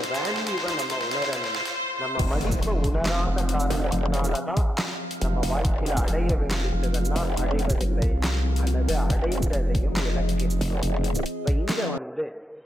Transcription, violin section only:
0.03 0.45 C5 loud
0.47 0.66 C5 loud
0.68 0.88 C5 loud
0.90 1.10 C5 loud
1.11 1.31 C5 loud
1.33 1.53 C5 loud
1.55 1.75 C5 loud
1.76 1.96 C5 loud
1.98 2.18 C5 loud

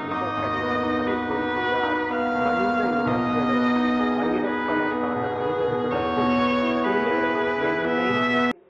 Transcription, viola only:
0.00 0.13 D#4 medium
0.12 1.09 D#5 medium
1.08 2.12 B4 medium
2.11 3.09 F5 medium
3.07 4.45 D#5 medium
4.46 4.93 B4 medium
4.91 5.92 G#4 medium
5.91 6.85 C#5 medium
6.84 7.86 B4 medium
7.85 8.52 E5 medium

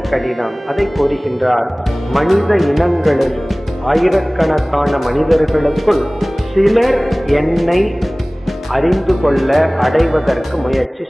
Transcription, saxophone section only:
1.88 2.74 D4 medium
1.88 2.74 F4 medium
1.88 2.74 A#4 loud
2.78 3.64 F4 medium
2.78 3.50 A4 medium
2.78 3.23 C5 loud
3.23 3.51 A#4 loud
3.51 3.68 A4 medium
3.68 4.55 A3 medium
3.68 4.55 C4 medium
3.68 4.55 F4 medium
5.49 6.35 G4 medium
5.49 6.35 A#4 loud
6.38 7.26 G4 medium
6.38 6.84 C5 loud
6.83 7.12 A#4 loud
7.10 7.28 A4 loud
7.29 8.16 A#3 medium
7.29 8.16 C4 medium
7.29 8.19 F4 loud
9.10 9.97 D4 medium
9.10 9.96 F4 medium
9.10 9.96 A4 loud
10.00 10.45 F4 medium
10.00 10.86 G#4 medium
10.00 10.42 D5 loud
10.44 10.86 D4 medium
10.44 10.86 F4 medium
10.44 10.86 A#4 loud

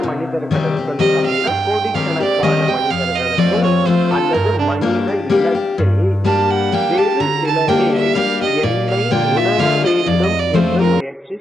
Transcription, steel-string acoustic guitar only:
0.03 0.95 C3 medium
0.51 0.76 D#3 medium
0.51 0.76 G3 medium
0.51 0.76 C4 medium
0.51 0.75 G4 medium
0.77 0.99 C4 medium
0.77 0.98 G4 medium
0.99 1.24 D#3 medium
0.99 1.24 G3 medium
0.99 1.24 C4 medium
0.99 1.23 G4 medium
1.24 1.47 C4 medium
1.24 1.46 G4 medium
1.47 2.38 G2 medium
1.94 2.19 D#3 medium
1.94 2.20 G3 medium
1.94 2.20 C4 medium
1.94 2.19 G4 medium
2.20 2.43 C4 soft
2.20 2.42 G4 medium
2.43 2.67 D#3 medium
2.43 2.68 G3 medium
2.43 2.68 C4 loud
2.43 2.67 G4 loud
2.68 2.91 C4 medium
2.68 2.90 G4 medium
2.90 3.82 F2 medium
3.37 3.62 F3 medium
3.37 3.63 A3 medium
3.37 3.63 C4 loud
3.37 3.62 F4 loud
3.63 3.86 C4 medium
3.63 3.85 F4 medium
3.86 4.11 F3 medium
3.86 4.11 A3 medium
3.86 4.11 C4 medium
3.86 4.10 F4 loud
4.12 4.34 C4 soft
4.12 4.33 F4 medium
4.34 5.25 G2 medium
4.81 5.06 G3 medium
4.81 5.06 A#3 medium
4.81 5.07 D4 medium
4.81 5.06 G4 medium
5.08 5.30 D4 soft
5.08 5.29 G4 medium
5.29 5.54 G3 medium
5.29 5.54 A#3 medium
5.29 5.55 D4 medium
5.29 5.53 G4 loud
5.55 5.77 D4 soft
5.55 5.76 G4 medium
5.78 6.69 G2 medium
6.24 6.70 G3 medium
6.24 6.71 A#3 medium
6.24 6.71 D4 loud
6.24 6.71 G4 medium
6.72 6.97 G3 medium
6.72 6.97 A#3 medium
6.72 6.98 D4 loud
6.72 6.97 G4 loud
6.98 7.20 D4 soft
6.98 7.19 G4 medium
7.20 8.11 D3 medium
7.68 8.14 G3 medium
7.68 8.14 A#3 loud
7.68 8.14 D4 medium
7.68 8.15 G4 loud
8.15 8.40 G3 medium
8.15 8.41 A#3 loud
8.15 8.41 D4 loud
8.15 8.40 G4 loud
8.41 8.64 D4 medium
8.41 8.63 G4 medium
8.63 9.55 A#2 medium
9.11 9.35 D3 medium
9.11 9.36 A#3 medium
9.11 9.36 D4 medium
9.11 9.35 F4 loud
9.36 9.58 D4 soft
9.36 9.58 F4 medium
9.59 9.83 D3 medium
9.59 9.84 A#3 medium
9.59 9.84 D4 loud
9.59 9.83 F4 loud
9.84 10.07 D4 soft
9.84 10.06 F4 medium
10.06 10.97 F2 medium
10.54 10.79 F3 medium
10.54 10.79 A3 loud
10.54 10.79 C4 loud
10.54 10.78 F4 medium
10.79 11.01 C4 medium
10.79 11.01 F4 medium

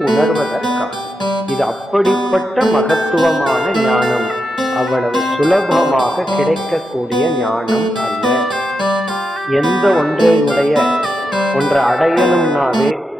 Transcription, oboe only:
0.07 0.92 B4 medium
2.89 3.48 G5 loud
3.46 3.74 F5 medium
3.75 4.33 F5 medium
4.31 4.89 A4 medium
4.88 5.18 B4 medium
5.16 6.00 C5 medium
7.96 8.26 E5 medium
8.24 8.54 D5 medium
8.52 8.82 C5 medium
8.81 9.10 D5 medium
9.09 9.38 F4 medium
9.37 9.95 G4 medium
9.93 10.21 A4 medium
10.50 10.62 F5 medium
10.77 11.06 E5 medium
11.05 11.34 D5 medium
11.32 11.62 C5 medium
11.60 11.90 B4 medium
11.88 12.18 A4 medium
12.17 12.46 C5 medium
12.45 12.73 B4 medium

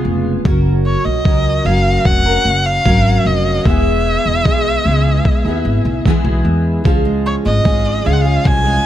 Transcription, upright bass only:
0.05 0.38 F1 medium
0.45 0.94 F#1 loud
1.05 1.22 A#1 medium
1.25 1.58 C#2 medium
1.65 1.98 F#1 medium
2.05 2.38 F1 medium
2.45 2.78 F#1 medium
2.86 3.18 G#1 medium
3.25 3.58 F1 medium
3.66 4.15 E1 medium
4.26 4.42 E1 medium
4.46 4.78 B1 medium
4.85 5.18 C#2 medium
5.45 5.61 D#2 medium
5.65 5.82 G#1 medium
5.85 6.02 B1 medium
6.06 muted upright bass stroke soft
6.25 6.41 B1 medium
6.45 6.86 E2 medium
6.86 7.35 C#2 medium
7.46 7.62 G#1 medium
7.65 7.98 G#1 medium
8.06 8.39 C#2 medium
8.45 8.78 C2 medium

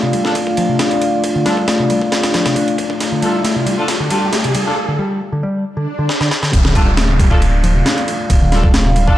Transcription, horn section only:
0.25 0.33 D4 medium
0.25 0.33 F4 medium
0.25 0.33 A4 medium
1.46 1.60 D4 medium
1.46 1.60 F4 medium
1.46 1.60 A4 medium
3.22 3.37 D4 medium
3.22 3.37 F4 medium
3.22 3.37 A4 medium
3.78 3.86 D4 medium
3.78 3.86 F4 medium
3.78 3.86 A4 medium
4.11 4.25 D4 medium
4.11 4.25 F4 medium
4.11 4.25 A4 medium
4.66 4.74 D4 medium
4.66 4.74 F4 medium
4.66 4.74 A4 medium
6.75 6.89 D4 medium
6.75 6.89 F4 medium
6.75 6.89 A4 medium
7.31 7.39 D4 medium
7.31 7.39 F4 medium
7.31 7.39 A4 medium
8.52 8.66 D4 medium
8.52 8.66 F4 medium
8.52 8.66 A4 medium
9.07 9.16 D4 medium
9.07 9.16 F4 medium
9.07 9.16 A4 medium

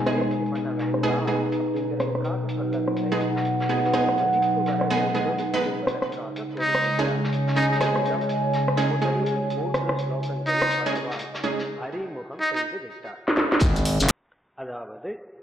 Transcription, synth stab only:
0.06 0.21 G#3 medium
0.06 0.21 B3 medium
0.06 0.21 D#4 medium
0.06 0.21 G#4 loud
1.03 1.18 G#3 medium
1.03 1.18 B3 medium
1.03 1.18 D#4 medium
1.03 1.18 G#4 loud
1.27 1.42 G#3 medium
1.27 1.42 B3 medium
1.27 1.42 D#4 medium
1.27 1.42 G#4 medium
3.12 3.21 G#3 medium
3.12 3.21 B3 medium
3.12 3.21 D#4 medium
3.12 3.21 G#4 medium
3.69 3.84 G#3 medium
3.69 3.84 B3 medium
3.69 3.84 D#4 medium
3.69 3.84 G#4 medium
3.93 4.08 G#3 medium
3.93 4.08 B3 medium
3.93 4.08 D#4 medium
3.93 4.08 G#4 loud
4.90 5.05 G#3 medium
4.90 5.05 B3 medium
4.90 5.05 D#4 medium
4.90 5.05 G#4 loud
5.14 5.29 G#3 medium
5.14 5.29 B3 medium
5.14 5.29 D#4 medium
5.14 5.29 G#4 medium
5.54 5.62 G#3 medium
5.54 5.62 B3 medium
5.54 5.62 D#4 medium
5.54 5.62 B4 loud
6.99 7.08 G#3 medium
6.99 7.08 C#4 medium
6.99 7.08 D#4 medium
6.99 7.08 G#4 medium
7.56 7.71 G#3 medium
7.56 7.71 C#4 medium
7.56 7.71 D#4 medium
7.56 7.71 G#4 medium
7.80 7.95 G#3 medium
7.80 7.95 C#4 medium
7.80 7.95 D#4 medium
7.80 7.95 G#4 loud
8.77 8.92 G#3 medium
8.77 8.92 C#4 medium
8.77 8.92 D#4 medium
8.77 8.92 G#4 loud
9.02 9.16 G#3 medium
9.02 9.16 C#4 medium
9.02 9.16 D#4 medium
9.02 9.16 G#4 medium
10.86 10.95 G#3 medium
10.86 10.95 C#4 medium
10.86 10.95 D#4 medium
10.86 10.95 G#4 medium
11.43 11.58 G#3 medium
11.43 11.58 C#4 medium
11.43 11.58 D#4 medium
11.43 11.58 G#4 medium

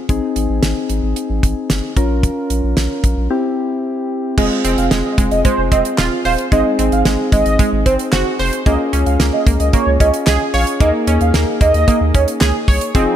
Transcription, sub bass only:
0.09 0.20 G#1 loud
0.36 0.47 G#1 loud
0.49 0.60 G#1 loud
0.63 0.74 G#1 loud
0.90 1.01 G#1 loud
1.03 1.14 G#1 medium
1.30 1.41 G#1 medium
1.43 1.54 G#1 loud
1.70 1.81 G1 medium
1.97 2.30 A#1 loud
2.50 2.61 A#1 medium
2.64 2.75 A#1 medium
2.77 2.88 A#1 loud
3.04 3.15 A#1 loud
3.17 3.28 A#1 medium
4.38 4.49 F1 loud
4.64 4.76 F1 loud
4.78 4.89 F1 loud
4.91 5.02 F1 loud
5.18 5.29 F1 loud
5.31 5.42 F1 loud
5.58 5.69 F1 loud
5.72 5.83 F1 loud
5.98 6.10 D#1 medium
6.25 6.36 D#1 loud
6.52 6.63 G#1 loud
6.79 6.90 G#1 loud
6.92 7.03 G#1 loud
7.05 7.17 G#1 loud
7.32 7.43 G#1 loud
7.46 7.57 G#1 loud
7.73 7.84 G#1 loud
7.86 7.97 G#1 loud
8.13 8.24 F#1 medium
8.39 8.51 F1 medium
8.66 8.77 C#2 loud
8.93 9.04 C#2 loud
9.06 9.17 C#2 loud
9.20 9.31 C#2 loud
9.47 9.58 C#2 loud
9.60 9.71 C#2 loud
9.87 9.98 C#2 loud
10.00 10.11 C#2 loud
10.27 10.38 C2 loud
10.54 10.65 A#1 medium
10.81 10.92 D#2 loud
11.07 11.18 D#2 loud
11.21 11.32 D#2 medium
11.34 11.45 D#2 loud
11.61 11.72 D#2 loud
11.74 11.85 D#2 loud
12.01 12.12 D#2 loud
12.15 12.26 D#2 loud
12.41 12.52 C#2 medium
12.68 12.79 C2 loud
12.95 13.06 F1 loud

